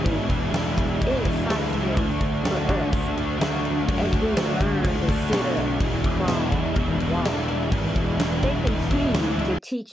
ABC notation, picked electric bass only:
X:1
M:4/4
L:1/8
Q:1/4=125
K:Emix
V:1 name="Picked electric bass" clef=bass
G,,, E,,, E,,, E,,, E,,, E,,, D,, C,, | D,, D,, D,, D, D,,2 D,,2 | F,, D,, D,, D,, D,, D,, B,, B,,, | E,,, E,,, E,,, E,, E,,,2 E,,,2 |
G,,, E,,, E,,, E,,, E,,, E,,, D,, C,, |]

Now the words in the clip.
things. It excites them for us as we learn to sit up, crawl, and walk. They continue to teach